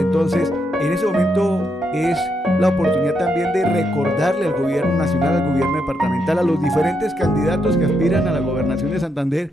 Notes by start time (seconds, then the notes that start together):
Already playing: F#2 A#4
0.32 A#3 C#4 C#5
0.42 A#4
0.52 B4
0.73 C#5
1.14 F#2 D#5
1.60 B3 F#4
1.82 F5
2.03 F#5
2.12 F5
2.17 F#5
2.45 F#2 C#5
2.84 A#3 A#4 D#5
3.15 F#5
3.26 F5
3.44 F#5
3.64 G#2 F5
4.05 B3 G#4 C#5
4.47 B4
4.54 C#5
4.63 D#5
4.72 B4
4.82 F2 C#5
5.21 C#4 G#4 F5
5.62 C6
6.00 F#2 A#5
6.42 C#4 F#4
6.64 G#5
6.73 F5
6.82 F#5
7.21 G#1 C3 G#3 F#4 G#4
7.65 A#1 C#3 F3 F4 C5
7.89 A#4
8.02 C#5
8.13 G#1 C3 G#3 F#4 D#5
8.47 C5
8.60 C#2 C#5